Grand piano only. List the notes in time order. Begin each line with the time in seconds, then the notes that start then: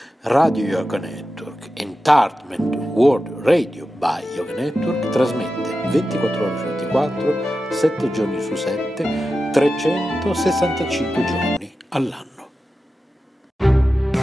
0.44 A1 C4 E4 A4
2.59 A1 D4 F4 A4
4.76 A1
5.03 C4 E4 A4
5.57 C4 E4 A4
5.83 B1
6.10 B3 G#4
6.64 B3 G#4
6.91 C2
7.17 E4 A4
7.71 E4 A4
7.97 C2
8.24 E4 A4
8.78 E4 A4
9.04 D2
9.30 D4 F4 A4
9.83 D4 F4 A4
10.10 E2
10.37 C#4 E4 C#5
10.90 C#4 E4 C#5
11.16 F2
11.42 A3 D4 D5